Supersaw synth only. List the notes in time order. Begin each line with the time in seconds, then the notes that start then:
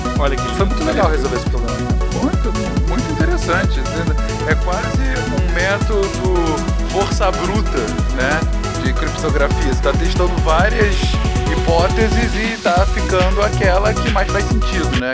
0.05 B4 D#5
0.16 F#4
0.27 F#4
0.38 B4 D#5
0.48 F#4
0.59 F#4
0.70 B4 D#5
0.81 F#4
0.92 F#4
1.03 A4 C#5
1.14 F#4
1.25 F#4
1.35 A4 C#5
1.46 F#4
1.57 F#4
1.68 B4 D#5
1.79 F#4
1.90 F#4
2.01 A4 C#5
2.12 F#4
2.22 F#4
2.33 C#5 E5
2.44 A4
2.55 A4 C#5
2.66 A4
2.77 A4
2.87 C#5 E5
2.98 A4
3.09 A4
3.20 A4 C#5
3.31 A4
3.42 A4
3.53 C#5 E5
3.64 A4
3.75 A4
3.85 C#5 E5
3.96 A4
4.07 A4
4.18 C#5 E5
4.29 A4
4.40 A4
4.51 C#5 E5
4.61 A4
4.72 A4
4.83 C#5 E5
4.94 A4
5.05 A4
5.16 A4 F#5
5.26 A4
5.37 A4
5.48 E5 G#5
5.59 A4
5.70 A4
5.81 G#4 E5
5.92 E4
6.03 E4 C#5
6.14 E4
6.24 E4
6.35 B4 D#5
6.46 E4
6.57 E4
6.68 E4 C#5
6.79 E4
6.90 E4
7.00 G#4 E5
7.11 E4
7.22 E4
7.33 G#4 E5
7.44 E4
7.55 E4
7.66 G#4 E5
7.77 E4
7.88 E4
7.98 B4 D#5
8.09 E4
8.20 E4
8.31 B4 D#5
8.42 E4
8.53 E4
8.64 G#4 E5
8.74 E4
8.85 E4
8.96 B4 D#5
9.07 E4
9.18 E4
9.29 A4 C#5
9.40 F#4
9.51 F#4 A4
9.61 F#4
9.72 F#4
9.83 G#4 B4
9.94 F#4
10.05 F#4
10.16 F#4 A4
10.26 F#4
10.37 F#4
10.48 A4 C#5
10.59 F#4
10.70 F#4
10.81 A4 C#5
10.92 F#4
11.03 F#4
11.14 A4 C#5
11.24 F#4
11.35 F#4
11.46 G#4 B4
11.57 F#4
11.68 F#4
11.79 F#4 A4
11.90 F#4
12.01 F#4
12.11 A3 F#4
12.22 F#4
12.77 B4 D#5
12.88 F#4
12.98 D#4 B4
13.09 F#4
13.20 F#4
13.31 A4 C#5
13.42 F#4
13.53 F#4
13.63 D#4 B4
13.74 F#4
13.85 F#4
13.96 B4 D#5
14.07 F#4
14.18 F#4
14.29 B4 D#5
14.40 F#4
14.51 F#4
14.61 B4 D#5
14.72 F#4
14.83 F#4
14.94 A4 C#5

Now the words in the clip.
Olha que lindo. Foi muito legal resolver esse problema, cara. Muito, mu- muito interessante. É quase um método força bruta, né? De criptografia. Você está testando várias hipóteses e tá ficando aquela que mais faz sentido, né?